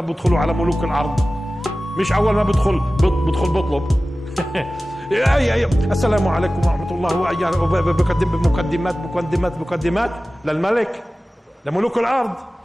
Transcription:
0.23 A2 E3, kick, closed hi-hat
0.27 A1 G#3 C#4 A5
0.33 B4
0.72 closed hi-hat
1.18 kick, closed hi-hat
1.64 C#6, cross-stick, closed hi-hat
2.08 A1, closed hi-hat
2.53 B1, kick, closed hi-hat
2.96 C#3 C#4 E4, kick, closed hi-hat
3.00 C#2 F4 A4 B5
3.06 B4
3.45 closed hi-hat
3.90 kick, closed hi-hat
4.36 A5, cross-stick, closed hi-hat
4.80 B1, closed hi-hat
5.26 E1, kick, closed hi-hat
5.68 F#1 F#3 C#4, kick, closed hi-hat
5.73 E4 G#4 G5
5.78 A4
5.86 G#5
6.18 closed hi-hat
6.63 kick, closed hi-hat
7.04 D6
7.09 C#6, cross-stick, closed hi-hat
7.53 F#1, closed hi-hat
7.57 C#6
7.99 A1 B5, kick, closed hi-hat
8.43 B1 B2 B3 D4 A4, kick, closed hi-hat
8.48 C#5 A5
8.90 closed hi-hat
9.35 kick, closed hi-hat
9.79 A#1 A#2 A#3 E4, closed hi-hat
9.83 G#4 D5 A#5
10.25 C2, closed hi-hat
10.71 G#1, snare, closed hi-hat
10.97 snare

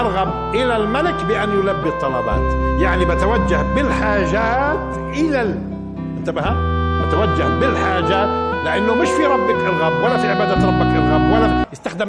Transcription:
Already playing: B1 E3 A3 G4
0.02 E4
0.27 B2 E4 A4
0.54 E4
0.79 E3 E4 G4
1.05 E4
1.30 B2
1.57 E4
1.81 E3 A3 C5
2.08 E4
2.31 C2 C3 E3 C4
2.36 E4 G4
2.60 G4
2.85 E3 E4
3.11 G4
3.37 G2
3.63 E4
3.88 E3 C4
4.14 E4
4.40 C3 E4
4.67 G4
4.92 E3 E4
5.20 G4
5.44 G2
5.71 E4
5.96 E3 C4
6.22 E4
6.45 E2 B3 G4
7.00 E4
7.48 E4
8.01 E4 A4
8.52 A3 B4
9.02 E4 F#4 C5
9.54 E3 B4
10.07 B3 F#4
10.56 B1 B2 F#3 B3 D#4
11.10 D#4

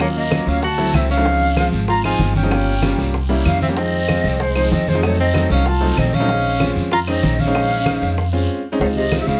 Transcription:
Already playing: D#2
0.00 F#3 A#3 C#4 F4 C#5, high bongo, high conga, long guiro, claves
0.16 A#3 D#5, high conga
0.31 F#3 A#3 C#4 F4, high bongo, high conga, short guiro, claves
0.46 D2 C#4 F5, high bongo, short guiro
0.62 F#4 A5, high bongo, high conga, long guiro
0.78 F#3 A3 C4 E4, high bongo, high conga
0.93 C#2 C4 E5, high bongo, low bongo, high conga, short guiro, claves
1.10 C#4 F5, high bongo, short guiro
1.17 F#3 A3 C4 D4
1.25 F3 G#3 C4 D#4, high bongo, high conga, long guiro
1.41 high conga
1.56 F3 G#3 C4 F4, high bongo, high conga, short guiro, claves
1.72 G#1, high bongo, high conga, short guiro
1.88 F4 A#5, high bongo, high conga, long guiro
2.03 F3 G#3 C4 D#4 F4 G#5, high bongo, high conga, claves
2.19 G1, high bongo, low bongo, high conga, short guiro
2.35 C#4 G5, high bongo, high conga, short guiro
2.43 F3 G#3 C4 D#4
2.51 G3 A#3 C#4 F4, high bongo, high conga, long guiro, claves
2.67 high conga
2.82 G3 A#3 C#4 F4, high bongo, high conga, short guiro, claves
2.98 C2, high bongo, short guiro
3.14 high bongo, high conga, long guiro
3.29 G3 A#3 C#4 E4, high bongo, high conga
3.45 F2 C#4 F5, high bongo, low bongo, high conga, short guiro, claves
3.61 C4 E5, high bongo, high conga, short guiro
3.68 G3 A#3 C#4 G4
3.77 F3 G#3 C4 D#4 D#5, high bongo, high conga, long guiro
3.93 high conga
4.08 F3 G#3 C4 F4, high bongo, high conga, short guiro, claves
4.24 C2, high bongo, high conga, short guiro
4.40 G#3 C5, high bongo, high conga, long guiro
4.55 F3 G#3 C4 D#4, high bongo, high conga, claves
4.71 F2 C4 D#5, high bongo, low bongo, high conga, short guiro
4.87 G#3 C5, high bongo, high conga, short guiro
4.94 F3 G#3 C4 D#4
5.02 F#3 A3 C4 D#4 C#5, high bongo, long guiro, claves
5.19 C4 D#5, high conga
5.34 F#3 A3 C4 D#4, high bongo, high conga, short guiro, claves
5.50 C2 C#4 F5, high bongo, short guiro
5.66 F4 A5, high bongo, high conga, long guiro
5.81 F#3 A3 C4 D#4, high bongo, high conga
5.97 A#1 C4 D#5, high bongo, low bongo, high conga, short guiro, claves
6.13 C#4 F5, high bongo, high conga, short guiro
6.20 F#3 A3 C4 D#4
6.28 G#3 C4 C#4 D#4, high bongo, high conga, long guiro
6.45 high conga
6.60 G#3 C4 C#4 F4, high bongo, high conga, short guiro, claves
6.75 F2, high bongo, high conga, short guiro
6.91 F4 A#5, high bongo, high conga, long guiro
7.07 G#3 C4 C#4 D#4 D#5, high bongo, high conga, claves
7.23 A#1, high bongo, low bongo, high conga, short guiro
7.39 C#4 F5, high bongo, high conga, short guiro
7.46 G#3 C4 C#4 D#4
7.54 G#3 C4 C#4 D#4, high bongo, high conga, long guiro, claves
7.70 high conga
7.85 G#3 C#4 D#4 C5, high bongo, high conga, short guiro, claves
8.01 F2, high bongo, short guiro
8.17 high bongo, high conga, long guiro
8.33 G#3 C4 C#4 F4, high bongo, high conga
8.72 G#3 C4 C#4 D#4
8.79 C#2 G#2 G#3 C4 C#5, high bongo, high conga, long guiro
8.95 C3 D#5, high conga
9.11 G#3 C4 D#4 F4, high bongo, high conga, short guiro, claves
9.20 C3 E5
9.27 C#2 C#3 F5, high bongo, high conga, short guiro

